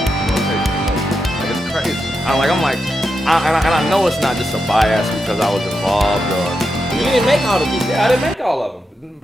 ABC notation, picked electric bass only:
X:1
M:4/4
L:1/8
Q:1/4=201
K:Flyd
V:1 name="Picked electric bass" clef=bass
G,,, G,,, G,,, G,,, G,,,2 G,,, G,,, | F,,, D,, F,, F,,, F,,, F,,, F,,, C,, | C,,2 C,, C,, C,,2 C,, C,, | F,,, D,, F,, F,,, F,,, F,,, F,,, A,,, |
_B,,,2 B,,, B,,, B,,,2 B,,, E,,, | F,,, D,, F,, F,,, F,,, F,,, F,,, C,, | C,,2 C,, C,, C,,2 C,, C,, |]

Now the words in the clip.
rotation the most. Like it's crazy. I'm like. I'm like. I, and, I, and I know it's not just a bias because I was involved or 'Cause you you know didn't make all the beats. Yeah, I didn't make all of them.